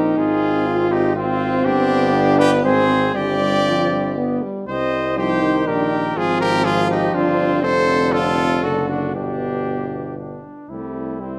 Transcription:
0.00 0.17 A#1 medium
0.00 0.16 C4 medium
0.00 0.68 D#4 loud
0.00 0.17 G4 medium
0.00 0.17 A#4 loud
0.17 1.62 G#1 medium
0.17 1.14 C4 medium
0.17 0.93 F4 loud
0.17 0.90 G#4 loud
0.67 1.16 F4 loud
0.91 1.16 D#4 loud
0.91 1.15 G4 loud
1.16 1.65 C4 loud
1.16 1.67 C4 loud
1.16 2.16 C4 loud
1.16 1.66 F4 loud
1.65 2.65 G1 loud
1.65 2.65 B3 loud
1.65 2.39 D4 loud
1.65 2.41 G4 loud
2.14 2.63 D4 loud
2.39 2.51 G4 loud
2.39 2.64 B4 loud
2.64 3.14 G#1 loud
2.64 3.14 C4 loud
2.64 3.16 C4 loud
2.64 3.16 G#4 loud
2.64 3.14 C5 loud
3.14 4.40 G1 medium
3.14 3.61 G3 medium
3.14 4.19 C4 medium
3.14 4.43 G4 loud
3.14 4.40 D5 loud
3.66 3.93 F3 loud
3.92 4.18 G3 medium
4.17 4.44 B3 loud
4.17 4.43 B3 medium
4.42 4.67 G3 medium
4.68 5.68 C2 medium
4.68 5.19 G3 medium
4.68 5.19 C4 medium
4.68 5.14 C5 loud
4.68 5.14 D#5 loud
5.18 5.44 F3 medium
5.18 5.68 D#4 medium
5.18 5.67 G4 loud
5.18 5.69 C5 loud
5.43 6.19 D#3 medium
5.67 6.16 A#1 medium
5.67 6.02 D4 medium
5.67 6.18 G4 medium
5.67 6.19 A#4 loud
6.16 7.12 G#1 loud
6.16 7.62 F3 medium
6.16 6.67 C4 medium
6.16 6.43 F4 loud
6.16 6.40 G#4 loud
6.41 6.65 G4 loud
6.41 6.66 A#4 loud
6.65 7.13 F4 loud
6.65 6.89 F4 loud
6.65 6.89 G#4 loud
6.90 7.14 D#4 loud
6.90 7.16 G4 loud
7.14 7.65 G1 medium
7.14 7.65 C4 loud
7.14 7.65 D4 loud
7.14 7.62 F4 loud
7.63 8.65 F1 loud
7.63 8.61 D3 medium
7.63 8.65 C4 medium
7.63 8.14 A4 loud
7.63 8.14 C5 loud
8.12 8.65 F4 loud
8.12 8.62 A4 loud
8.63 9.16 F#1 medium
8.63 9.17 D3 medium
8.63 9.15 D4 medium
8.63 8.89 F#4 medium
8.63 8.88 A4 loud
8.89 9.15 D4 medium
8.89 9.15 F#4 loud
9.15 10.44 G1 medium
9.15 10.44 B2 medium
9.15 10.42 B3 medium
9.15 10.17 D4 medium
9.15 10.17 G4 loud
10.18 10.71 D4 medium
10.69 11.38 C2 soft
10.69 11.17 G3 medium
10.69 11.22 A3 soft
10.69 11.22 C4 soft
10.69 11.38 E4 medium
11.20 11.38 G3 medium
11.20 11.38 C4 medium
11.20 11.38 E4 medium

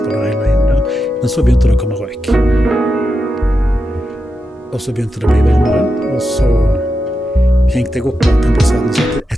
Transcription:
0.00 2.32 G#3 medium
0.00 2.30 B3 medium
0.00 2.31 D#4 medium
0.00 2.31 F#4 medium
0.00 1.13 G#4 medium
0.10 0.85 C#5 medium
0.45 0.79 G#1 medium
0.85 1.91 B4 medium
1.42 1.76 B1 medium
2.28 2.64 G#1 loud
2.28 2.63 A#3 medium
2.28 2.65 B3 medium
2.28 2.66 D#4 medium
2.33 2.67 F#4 medium
2.65 4.06 A#3 medium
2.65 4.07 B3 medium
2.65 4.08 D#4 medium
2.71 4.09 G#4 medium
3.42 3.76 F#1 medium
5.24 5.61 C#2 loud
5.24 5.59 G#3 medium
5.24 5.61 B3 medium
5.24 5.62 D#4 medium
5.29 5.63 F#4 medium
5.29 5.62 F#5 medium
5.61 7.02 G#3 medium
5.61 7.03 B3 medium
5.61 7.04 D#4 medium
5.65 5.73 F4 medium
5.65 5.82 D#5 medium
5.73 7.08 F#4 medium
6.02 6.36 C#5 medium
6.38 6.72 G#1 medium
6.38 7.83 C#5 medium
7.35 7.69 B1 medium
8.20 8.57 G#1 loud
8.20 8.57 A#3 medium
8.20 8.57 B3 medium
8.20 8.58 D#4 medium
8.20 kick medium
8.20 closed hi-hat medium
8.26 8.59 F#4 medium
8.58 9.20 G#3 medium
8.58 9.20 B3 medium
8.58 9.20 D#4 medium
8.58 kick medium
8.58 closed hi-hat soft
8.58 shaker soft
8.63 8.69 F4 medium
8.70 9.20 F#4 medium
8.95 9.20 B4 medium
8.95 snare loud
8.95 closed hi-hat medium

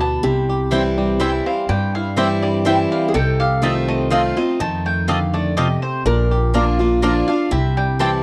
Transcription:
0.00 0.16 D2 medium
0.00 0.21 B2 medium
0.00 0.92 G3 medium
0.00 0.24 B3 medium
0.00 0.23 D4 medium
0.00 0.44 G4 medium
0.00 0.23 A5 medium
0.23 1.39 C2 loud
0.23 1.16 C3 medium
0.23 0.72 E4 medium
0.23 3.04 G4 medium
0.49 1.16 G4 medium
0.71 1.18 E3 medium
0.71 1.18 G3 medium
0.71 0.81 C4 medium
0.71 1.19 C4 medium
0.71 0.81 E4 medium
0.71 1.20 E4 medium
0.71 1.19 E4 medium
0.71 0.81 C5 loud
0.71 0.81 G5 loud
0.98 1.65 G3 medium
1.20 1.66 E3 medium
1.20 1.67 G3 medium
1.20 1.29 C4 medium
1.20 1.67 C4 medium
1.20 1.30 E4 medium
1.20 1.90 E4 medium
1.20 1.67 E4 medium
1.20 1.30 C5 medium
1.20 1.45 E5 medium
1.20 1.30 G5 loud
1.46 2.86 C4 medium
1.46 1.68 F5 medium
1.69 2.84 G2 medium
1.69 2.61 G2 medium
1.69 2.38 G3 medium
1.69 1.94 G5 medium
1.95 2.62 E4 medium
1.95 2.17 F5 medium
2.16 2.63 E3 medium
2.16 2.64 G3 medium
2.16 2.27 C4 loud
2.16 2.64 C4 medium
2.16 2.27 E4 medium
2.16 2.64 E4 medium
2.16 2.87 G4 medium
2.16 2.27 C5 loud
2.16 2.42 E5 medium
2.16 2.27 G5 medium
2.42 2.91 G3 medium
2.42 2.65 D5 medium
2.65 3.12 E3 medium
2.65 3.12 G3 medium
2.65 2.75 C4 medium
2.65 3.12 C4 medium
2.65 2.75 E4 loud
2.65 3.14 E4 medium
2.65 3.13 E4 medium
2.65 2.76 C5 loud
2.65 2.91 E5 medium
2.65 2.76 G5 medium
2.92 3.15 G3 medium
2.92 3.14 F5 medium
3.08 3.15 G#4 medium
3.14 4.30 C2 medium
3.14 4.07 C3 medium
3.14 3.63 D#4 medium
3.14 5.79 A4 loud
3.14 3.39 G5 loud
3.40 4.07 G4 medium
3.40 3.62 F5 loud
3.62 4.09 D#3 medium
3.62 4.09 A3 medium
3.62 3.72 C4 medium
3.62 4.09 C4 medium
3.62 4.11 D#4 medium
3.62 3.72 F4 medium
3.62 4.10 F4 medium
3.62 3.73 D#5 medium
3.62 3.88 E5 medium
3.62 3.73 A5 loud
3.88 4.56 A3 medium
3.88 4.11 D#5 medium
4.10 4.36 D#3 medium
4.10 4.36 A3 medium
4.10 4.21 C4 loud
4.10 4.36 C4 medium
4.10 4.59 D#4 medium
4.10 4.21 F4 loud
4.10 4.35 F4 loud
4.10 4.21 D#5 loud
4.10 4.36 F5 medium
4.10 4.21 A5 loud
4.37 5.04 C4 medium
4.37 4.60 C4 soft
4.37 4.59 F4 medium
4.37 4.59 D#5 loud
4.60 5.76 F2 medium
4.60 5.53 D#3 medium
4.60 5.29 D#4 medium
4.60 4.85 A5 medium
4.86 5.33 A3 medium
4.86 5.08 G5 medium
5.08 5.55 D3 medium
5.08 5.18 C4 loud
5.08 5.18 F4 loud
5.08 5.56 G4 medium
5.08 5.18 D#5 loud
5.08 5.33 F5 medium
5.08 5.18 A5 loud
5.34 6.01 A3 medium
5.34 5.56 D5 medium
5.57 6.04 C3 medium
5.57 5.67 C4 medium
5.57 5.67 F4 medium
5.57 6.06 G4 medium
5.57 5.82 D#5 medium
5.57 5.67 D#5 loud
5.57 5.67 A5 loud
5.82 6.06 C4 medium
5.82 6.05 C5 medium
6.05 7.21 A#1 loud
6.05 6.98 A#2 medium
6.05 6.53 D4 medium
6.05 7.56 A#4 loud
6.05 6.21 D5 medium
6.31 6.98 G4 medium
6.54 6.78 F3 medium
6.54 6.64 A#3 medium
6.54 6.79 A#3 medium
6.54 7.02 D4 medium
6.54 6.79 D4 medium
6.54 6.64 F4 medium
6.54 6.78 F4 medium
6.54 6.64 D5 medium
6.54 6.64 A#5 loud
6.79 7.47 A#3 medium
6.79 7.02 D4 soft
6.79 7.02 F4 medium
7.02 7.27 F3 medium
7.02 7.12 A#3 medium
7.02 7.27 A#3 medium
7.02 7.28 D4 medium
7.02 7.12 F4 medium
7.02 7.26 F4 loud
7.02 7.28 D5 medium
7.02 7.13 D5 loud
7.02 7.13 A#5 loud
7.28 7.52 D4 medium
7.28 7.51 D4 soft
7.28 7.50 F4 medium
7.28 7.51 F5 loud
7.51 8.22 C2 medium
7.51 8.22 C3 medium
7.51 8.21 E4 medium
7.51 8.22 G4 loud
7.51 7.76 E5 medium
7.77 8.22 G3 medium
7.77 8.00 G5 loud
7.99 8.22 E3 medium
7.99 8.22 G3 medium
7.99 8.09 C4 medium
7.99 8.22 C4 medium
7.99 8.10 E4 medium
7.99 8.22 E4 medium
7.99 8.22 G4 medium
7.99 8.10 C5 medium
7.99 8.10 G5 loud
7.99 8.22 A5 loud

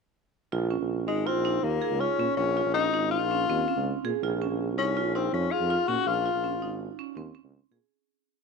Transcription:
0.52 0.76 A#1 loud
0.52 0.63 F4 medium
0.71 0.92 C#4 medium
0.80 1.10 A#1 medium
1.08 1.37 G#1 medium
1.08 1.28 G#3 medium
1.08 1.19 D#4 medium
1.27 1.65 C4 medium
1.27 1.37 F4 medium
1.35 1.59 A#1 medium
1.45 1.67 D#4 medium
1.63 1.79 D#2 medium
1.63 2.01 A#3 medium
1.82 1.93 G#4 medium
1.91 2.07 C#2 medium
2.00 2.36 C#4 medium
2.00 2.11 F4 medium
2.19 2.27 A#2 medium
2.19 2.41 C#4 medium
2.37 2.61 A#1 medium
2.37 2.72 C#4 medium
2.57 2.68 F4 medium
2.65 2.95 A#1 medium
2.74 2.86 C#4 medium
2.74 3.09 D#4 medium
2.93 3.23 G#1 medium
2.93 3.15 D#4 medium
3.11 4.00 F4 medium
3.21 3.44 A#1 medium
3.31 3.42 C#4 medium
3.49 3.64 D#2 medium
3.49 3.60 C4 medium
3.68 3.89 C#4 medium
3.76 3.92 C#2 medium
4.05 4.12 A#2 medium
4.05 4.15 G#4 medium
4.23 4.46 A#1 medium
4.23 4.34 F4 medium
4.42 4.63 C#4 medium
4.50 4.79 A#1 medium
4.78 5.07 C2 medium
4.78 5.12 C#4 medium
4.78 4.89 D#4 medium
4.97 5.07 F4 medium
5.05 5.28 A#1 medium
5.15 5.32 C4 medium
5.15 5.36 D#4 medium
5.33 5.48 F2 medium
5.33 5.53 C#4 medium
5.51 5.90 F4 medium
5.51 5.62 G#4 medium
5.61 5.76 F2 medium
5.70 5.81 F4 medium
5.88 5.96 A#2 medium
5.88 6.10 C#4 medium
5.88 6.09 F#4 medium
6.06 6.30 A#1 medium
6.06 6.80 F4 medium
6.26 6.36 F4 medium
6.34 6.63 A#1 medium
6.44 6.54 C#4 medium
6.61 6.89 G#1 medium
6.61 6.83 D#4 medium
6.99 7.09 C#4 medium
7.16 7.32 D#2 medium
7.16 7.28 C4 medium
7.35 7.56 C#4 medium
7.44 7.59 C#2 medium
7.71 7.79 A#2 medium
7.71 7.82 G#4 medium

